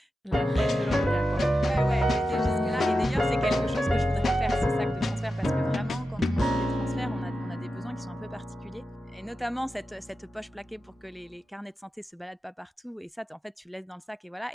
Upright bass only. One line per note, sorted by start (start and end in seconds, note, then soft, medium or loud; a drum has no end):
0.33 0.87 A#1 medium
0.89 1.01 G#1 medium
1.02 1.35 G1 medium
1.38 1.71 C#2 medium
1.74 2.07 C2 medium
2.08 2.41 E2 medium
2.45 2.99 F2 medium
3.03 3.14 C2 medium
3.15 3.70 A#1 medium
3.73 muted upright bass stroke soft
3.87 4.58 F1 medium
4.62 4.99 A#1 medium
5.01 5.41 A1 medium
5.43 6.16 F1 medium
6.19 6.36 F2 medium
6.38 11.32 A#1 medium